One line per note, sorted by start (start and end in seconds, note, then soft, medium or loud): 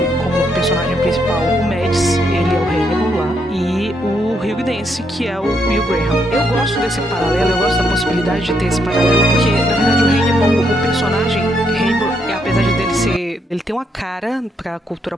0.00 0.10 D#2 medium
0.00 0.31 C5 medium
0.00 0.11 D#5 medium
0.00 0.10 F#5 soft
0.09 1.77 F1 medium
0.09 1.77 F2 medium
0.09 0.20 C4 medium
0.09 0.20 C5 medium
0.09 0.20 A5 medium
0.21 0.32 A3 medium
0.21 0.32 A4 soft
0.21 0.31 F5 soft
0.31 0.43 C4 medium
0.31 0.43 C5 medium
0.31 0.53 C#5 medium
0.31 0.42 A5 soft
0.42 0.53 A3 medium
0.42 0.53 A4 medium
0.42 0.53 F5 soft
0.52 0.63 C4 medium
0.52 0.63 C5 medium
0.52 0.84 D#5 medium
0.52 0.63 A5 soft
0.63 0.74 A3 medium
0.63 0.74 A4 medium
0.63 0.74 F5 soft
0.74 0.85 C4 soft
0.74 0.85 C5 soft
0.74 0.85 A5 soft
0.85 0.96 A3 soft
0.85 0.96 A4 soft
0.85 0.95 C#5 medium
0.85 0.96 F5 soft
0.95 1.06 C4 medium
0.95 1.27 C5 medium
0.95 1.06 C5 medium
0.95 1.06 A5 medium
1.06 1.17 A3 soft
1.06 1.17 A4 soft
1.06 1.18 F5 medium
1.17 1.28 C4 medium
1.17 1.27 C5 medium
1.17 1.28 A5 soft
1.27 1.38 A3 soft
1.27 1.38 A4 soft
1.27 1.38 D#5 medium
1.27 1.39 F5 medium
1.38 1.48 C4 soft
1.38 1.48 C5 medium
1.38 1.60 F5 medium
1.38 1.48 A5 soft
1.48 1.59 A3 soft
1.48 1.59 A4 soft
1.48 1.59 F5 soft
1.59 1.71 C4 soft
1.59 1.71 C5 soft
1.59 1.70 A5 soft
1.70 1.81 A3 soft
1.70 1.81 A4 soft
1.70 1.81 F5 soft
1.80 2.64 F#1 medium
1.80 2.64 F#2 medium
1.80 2.64 C#4 medium
1.80 2.43 F4 medium
1.80 2.22 A#4 medium
1.80 2.64 C#6 medium
2.24 2.68 G#4 soft
2.46 2.68 F#4 medium
2.67 3.59 D#2 soft
2.67 3.12 D#4 soft
2.67 3.59 F#4 soft
2.67 2.90 G#4 medium
2.67 3.59 B5 medium
2.90 3.12 F#4 medium
3.13 3.59 C#4 soft
3.13 3.21 F4 medium
3.36 3.44 D#4 medium
3.58 5.21 F1 soft
3.58 5.20 F2 soft
3.58 5.18 C4 medium
3.58 4.01 C4 soft
3.58 4.01 F4 soft
3.58 5.20 A5 soft
4.05 4.13 F4 medium
4.29 4.52 D#4 soft
4.52 4.75 F4 medium
4.75 4.98 C#4 soft
4.98 5.22 D#4 soft
5.21 5.29 F4 soft
5.43 5.83 A#1 medium
5.43 5.52 C#4 medium
5.43 5.85 F4 medium
5.43 5.51 A#4 medium
5.43 6.06 C#5 medium
5.43 6.06 C#6 medium
5.66 5.74 C#4 medium
5.66 5.74 A#4 medium
5.88 6.27 A#1 medium
5.88 5.97 C#4 medium
5.88 6.33 A#4 medium
5.88 5.97 A#4 medium
6.10 6.19 C#4 medium
6.10 6.19 A#4 soft
6.10 6.32 D#5 medium
6.10 6.18 D#6 medium
6.32 6.71 A#1 medium
6.32 6.40 C#4 medium
6.32 7.20 G#4 medium
6.32 6.40 A#4 medium
6.32 6.41 F5 medium
6.32 6.54 F6 loud
6.53 6.61 C#4 medium
6.53 6.61 A#4 medium
6.53 6.63 G#5 medium
6.53 6.76 G#6 loud
6.75 7.15 A#1 medium
6.75 6.84 C#4 medium
6.75 6.83 A#4 medium
6.75 6.98 F#5 medium
6.75 6.98 F#6 medium
6.97 7.06 C#4 medium
6.97 7.05 A#4 medium
6.97 7.19 F5 medium
6.97 7.20 F6 medium
7.19 7.58 A#1 medium
7.19 7.27 D#4 medium
7.19 8.04 F#4 medium
7.19 7.27 A#4 medium
7.19 8.66 F#5 medium
7.19 8.70 F#6 loud
7.40 7.48 D#4 medium
7.40 7.48 A#4 medium
7.62 8.00 A#1 medium
7.62 7.70 D#4 medium
7.62 7.70 A#4 medium
7.83 7.91 D#4 medium
7.83 7.92 A#4 medium
8.05 8.43 A#1 medium
8.05 8.13 D#4 medium
8.05 8.48 D#4 medium
8.05 8.13 A#4 medium
8.26 8.34 D#4 medium
8.26 8.34 A#4 medium
8.48 8.87 A#1 medium
8.48 8.57 D#4 medium
8.48 8.90 F#4 medium
8.48 8.57 A#4 medium
8.70 8.78 D#4 medium
8.70 8.78 A#4 medium
8.91 9.74 A#1 medium
8.91 9.31 C#4 medium
8.91 9.34 F4 medium
8.91 9.73 A#4 medium
8.91 9.52 D#5 medium
8.91 9.52 D#6 loud
9.34 9.77 C4 medium
9.34 9.77 D#4 medium
9.56 9.77 F5 medium
9.56 9.78 F6 loud
9.76 10.63 F#1 medium
9.76 10.19 A#3 medium
9.76 10.64 C#4 medium
9.76 10.19 A#4 medium
9.76 10.09 F#5 medium
9.76 10.10 F#6 loud
10.09 10.20 G#5 medium
10.09 10.21 G#6 loud
10.19 10.63 A#3 medium
10.19 10.63 A#4 medium
10.19 10.42 A#5 loud
10.19 10.29 A#6 loud
10.42 10.50 D#5 medium
10.42 10.65 D#6 medium
10.64 12.24 F1 medium
10.64 11.10 C4 medium
10.64 12.19 A4 medium
10.64 11.10 A4 medium
10.64 11.08 F#5 medium
10.64 11.10 F#6 medium
11.09 11.73 A3 medium
11.09 11.54 F5 medium
11.09 11.55 F6 medium
11.54 11.65 A5 medium
11.54 11.59 A6 medium
11.66 11.70 F#5 medium
11.66 11.77 F#6 medium
11.77 11.99 A#3 medium
11.77 11.88 A5 medium
11.77 11.88 A6 medium
11.88 11.99 A#5 medium
11.88 12.00 A#6 medium
11.98 12.21 C4 medium
11.98 12.10 A5 medium
11.98 12.04 A6 medium
12.11 12.22 F#5 medium
12.11 12.23 F#6 medium
12.21 12.44 D#4 medium
12.21 12.33 F5 medium
12.21 12.33 F6 medium
12.32 12.37 D#5 medium
12.32 12.38 D#6 medium
12.43 12.83 A#1 medium
12.43 12.53 C#4 medium
12.43 12.54 F4 medium
12.43 12.85 F4 medium
12.43 13.08 C#5 medium
12.43 13.09 C#6 medium
12.54 12.66 A#3 medium
12.54 12.64 C#4 medium
12.65 12.76 C#4 medium
12.65 12.77 F4 medium
12.76 12.88 A#3 medium
12.76 12.86 C#4 medium
12.87 13.16 A#1 medium
12.87 12.96 C#4 medium
12.87 12.98 F4 medium
12.87 13.16 F4 medium
12.97 13.09 A#3 medium
12.97 13.08 C#4 medium
13.09 13.16 C#4 soft
13.09 13.16 F4 medium
13.09 13.16 D#5 medium
13.09 13.16 D#6 medium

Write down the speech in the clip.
como personagem principal o Mads, ele é o Hannibal lá, e o Hugh Dance, que é o Will Graham. Eu gosto desse paralelo, eu gosto da possibilidade de ter esse paralelo, porque na verdade o Hannibal, o personagem Hannibal, apesar de dele ser, ele tem uma cara pra cultura